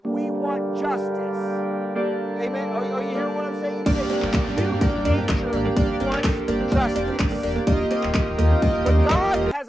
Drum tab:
CC |----------------|----------------|x---------------|----------------|
HH |----------------|----------------|x-x-x-x-x-x-x-x-|x-x-x-x-x-x-x-x-|
CP |----------------|----------------|---xx-------x---|---xx-------x---|
BD |----------------|----------------|o---o---o---o---|o---o---o---o---|

CC |----------------|
HH |x-x-x-x-x-x-x-x-|
CP |---xx-------x---|
BD |o---o---o---o---|